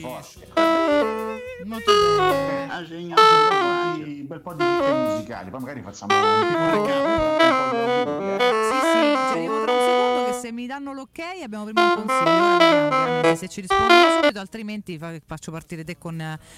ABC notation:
X:1
M:4/4
L:1/16
Q:"Swing" 1/4=184
K:Ephr
V:1 name="Tenor saxophone"
z6 E4 D2 A,4 | z6 _A4 ^F2 _D4 | z6 A4 G2 F4 | z8 F2 _D2 _E3 z |
z8 z2 G2 A2 F2 | E2 _A,2 _D2 E2 _E2 =E2 C2 _B,2 | B,2 D,2 G,2 B,2 A,2 C2 E2 D2 | C2 E,2 A,2 B,8- B,2 |
z16 | F2 A,2 C2 E2 F2 E2 D2 C2 | B,2 E,2 z4 G2 F2 E2 D2 |]